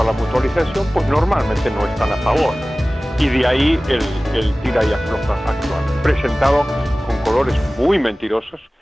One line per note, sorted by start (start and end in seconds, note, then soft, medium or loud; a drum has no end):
0.00 0.28 A1 loud
0.00 0.14 D3 medium
0.00 1.15 F#3 medium
0.00 1.13 A3 medium
0.00 0.31 D4 medium
0.00 1.15 D4 medium
0.00 0.17 F#4 medium
0.00 0.14 A4 loud
0.00 1.13 A4 medium
0.16 0.29 A3 medium
0.16 0.30 D4 medium
0.16 0.29 F#4 medium
0.16 0.95 F#4 medium
0.16 0.30 A4 medium
0.16 0.95 A4 medium
0.16 0.30 C#5 medium
0.16 0.58 D5 loud
0.16 closed hi-hat medium
0.16 tambourine medium
0.27 snare soft
0.35 0.69 F#1 loud
0.35 kick loud
0.35 snare medium
0.35 closed hi-hat medium
0.35 tambourine medium
0.48 snare medium
0.57 0.70 A3 medium
0.57 0.70 D4 medium
0.57 0.70 F#4 medium
0.57 0.70 A4 medium
0.57 0.70 C#5 medium
0.57 closed hi-hat medium
0.57 tambourine medium
0.68 high tom medium
0.75 1.10 G#1 medium
0.75 clap loud
0.75 closed hi-hat medium
0.75 mid tom medium
0.75 tambourine loud
0.97 1.10 A3 medium
0.97 1.10 D4 medium
0.97 1.11 F#4 medium
0.97 1.11 A4 medium
0.97 1.11 D5 loud
0.97 closed hi-hat medium
0.97 floor tom loud
0.97 tambourine medium
1.08 floor tom loud
1.14 1.39 A1 loud
1.14 1.76 A2 medium
1.14 1.96 E3 medium
1.14 2.77 A3 medium
1.14 1.96 C#4 medium
1.14 1.96 A4 medium
1.14 kick loud
1.14 closed hi-hat loud
1.14 tambourine medium
1.38 1.54 G1 loud
1.38 1.51 A3 medium
1.38 1.51 C#4 medium
1.38 1.52 E4 medium
1.38 1.52 A4 medium
1.38 1.56 B4 loud
1.38 1.52 C#5 medium
1.38 closed hi-hat medium
1.38 tambourine medium
1.56 1.91 A1 loud
1.56 1.95 C#4 medium
1.56 1.95 E4 medium
1.56 1.95 A4 loud
1.56 kick medium
1.56 snare loud
1.56 clap medium
1.56 closed hi-hat loud
1.56 tambourine medium
1.79 1.92 A3 medium
1.79 1.92 C#4 medium
1.79 1.92 E4 medium
1.79 1.92 A4 medium
1.79 1.92 C#5 medium
1.79 closed hi-hat medium
1.79 tambourine medium
1.89 snare soft
1.96 2.32 B1 loud
1.96 2.57 B2 medium
1.96 2.78 D#3 medium
1.96 4.39 B3 medium
1.96 2.37 F#4 medium
1.96 3.59 A4 medium
1.96 2.37 A4 medium
1.96 2.35 D#5 loud
1.96 kick loud
1.96 closed hi-hat medium
1.96 tambourine medium
2.10 snare soft
2.20 2.33 B3 medium
2.20 2.33 D#4 medium
2.20 2.33 F#4 medium
2.20 2.33 G4 medium
2.20 2.33 A4 medium
2.20 closed hi-hat medium
2.20 tambourine medium
2.37 2.72 D#2 medium
2.37 2.76 F#4 medium
2.37 2.76 A4 medium
2.37 2.76 D#5 loud
2.37 snare loud
2.37 clap loud
2.37 closed hi-hat medium
2.37 tambourine loud
2.61 2.74 B3 medium
2.61 2.74 D#4 medium
2.61 2.74 F#4 medium
2.61 2.74 G4 medium
2.61 2.74 B4 medium
2.61 closed hi-hat medium
2.61 tambourine medium
2.78 2.99 E2 loud
2.78 3.39 E3 medium
2.78 6.01 E3 medium
2.78 3.59 G3 medium
2.78 3.19 E4 medium
2.78 3.18 G4 medium
2.78 3.18 B4 loud
2.78 kick loud
2.78 closed hi-hat loud
2.78 tambourine medium
3.01 3.17 B1 medium
3.01 3.14 G3 medium
3.01 3.14 B3 medium
3.01 3.14 E4 medium
3.01 3.14 G4 medium
3.01 3.14 B4 medium
3.01 closed hi-hat medium
3.01 tambourine medium
3.19 3.60 D2 loud
3.19 3.57 E4 medium
3.19 3.57 G4 medium
3.19 3.57 B4 medium
3.19 kick medium
3.19 snare loud
3.19 clap medium
3.19 closed hi-hat loud
3.19 tambourine medium
3.42 3.54 G3 medium
3.42 3.55 B3 medium
3.42 3.55 E4 medium
3.42 3.55 G4 medium
3.42 3.55 A4 medium
3.42 closed hi-hat medium
3.42 tambourine medium
3.52 snare soft
3.59 3.94 E2 loud
3.59 4.20 E3 medium
3.59 4.38 B3 medium
3.59 4.41 D4 medium
3.59 4.38 D4 medium
3.59 4.41 G#4 medium
3.59 4.25 G#4 medium
3.59 kick loud
3.59 closed hi-hat medium
3.59 tambourine medium
3.72 snare soft
3.83 3.96 B3 medium
3.83 3.96 D4 medium
3.83 3.96 E4 medium
3.83 3.96 G#4 medium
3.83 3.96 B4 medium
3.83 closed hi-hat medium
3.83 tambourine medium
4.00 4.35 G#1 medium
4.00 snare loud
4.00 clap loud
4.00 closed hi-hat medium
4.00 tambourine loud
4.25 4.37 B3 medium
4.25 4.37 D4 medium
4.25 4.37 E4 medium
4.25 4.37 G#4 medium
4.25 4.37 C#5 loud
4.25 closed hi-hat medium
4.25 tambourine soft
4.41 4.65 A1 loud
4.41 5.03 A2 medium
4.41 7.47 A3 medium
4.41 6.02 C#4 medium
4.41 7.47 A4 medium
4.41 kick loud
4.41 closed hi-hat loud
4.41 tambourine medium
4.65 4.80 C#2 loud
4.65 4.77 A3 medium
4.65 4.77 C#4 medium
4.65 4.78 E4 medium
4.65 5.22 E4 medium
4.65 4.78 A4 medium
4.65 5.20 B4 loud
4.65 4.78 C#5 medium
4.65 closed hi-hat medium
4.65 tambourine medium
4.82 5.17 E2 loud
4.82 kick loud
4.82 snare loud
4.82 clap medium
4.82 closed hi-hat loud
4.82 tambourine medium
5.06 5.18 A3 medium
5.06 5.18 C#4 medium
5.06 5.18 E4 medium
5.06 5.18 A4 medium
5.06 5.19 C#5 medium
5.06 closed hi-hat medium
5.06 tambourine medium
5.15 snare soft
5.22 5.57 A1 loud
5.22 6.01 C#4 medium
5.22 5.62 E4 medium
5.22 5.62 A4 medium
5.22 kick loud
5.22 closed hi-hat medium
5.22 tambourine medium
5.35 snare soft
5.46 5.58 A3 medium
5.46 5.58 C#4 medium
5.46 5.59 E4 medium
5.46 5.59 A4 medium
5.46 5.59 E5 medium
5.46 closed hi-hat medium
5.46 tambourine medium
5.63 5.98 C#2 medium
5.63 6.01 E4 medium
5.63 6.01 A4 medium
5.63 6.04 C#5 loud
5.63 snare loud
5.63 clap loud
5.63 closed hi-hat medium
5.63 tambourine loud
5.86 5.99 A3 medium
5.86 5.99 C#4 medium
5.86 5.99 E4 medium
5.86 5.99 A4 medium
5.86 5.99 B4 medium
5.86 closed hi-hat medium
5.86 tambourine medium
6.03 6.25 D2 loud
6.03 6.65 D3 medium
6.03 7.48 F#3 medium
6.03 7.49 D4 medium
6.03 7.22 F#4 medium
6.03 7.22 A4 medium
6.03 7.26 D5 loud
6.03 kick loud
6.03 closed hi-hat loud
6.03 tambourine medium
6.27 6.42 C#2 medium
6.27 6.40 A3 medium
6.27 6.40 D4 medium
6.27 6.40 F#4 medium
6.27 6.40 A4 medium
6.27 6.40 D5 medium
6.27 closed hi-hat medium
6.27 tambourine medium
6.44 6.79 B1 medium
6.44 kick loud
6.44 snare loud
6.44 clap medium
6.44 closed hi-hat loud
6.44 tambourine medium
6.68 6.81 A3 medium
6.68 6.81 D4 medium
6.68 6.81 F#4 medium
6.68 6.81 A4 medium
6.68 6.81 D5 loud
6.68 closed hi-hat medium
6.68 tambourine medium
6.77 snare soft
6.85 7.26 A1 medium
6.85 kick loud
6.85 closed hi-hat medium
6.85 tambourine medium
6.98 snare soft
7.09 7.21 A3 medium
7.09 7.22 D4 medium
7.09 7.21 F#4 medium
7.09 7.22 A4 medium
7.09 7.21 C#5 medium
7.09 closed hi-hat medium
7.09 tambourine medium
7.26 7.47 C#2 medium
7.26 snare medium
7.26 clap loud
7.26 closed hi-hat medium
7.26 tambourine loud
7.40 mid tom medium
7.50 7.66 D2 medium
7.50 7.66 F#3 medium
7.50 7.66 A3 medium
7.50 7.65 D4 medium
7.50 7.66 D4 medium
7.50 7.66 F#4 medium
7.50 7.65 A4 medium
7.50 7.66 A4 medium
7.50 7.66 D5 loud
7.50 kick loud
7.50 clap medium
7.50 crash medium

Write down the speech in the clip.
a la mutualización, pues normalmente no están a favor. Y de ahí el, el tira y afloja actual, presentado con colores muy mentirosos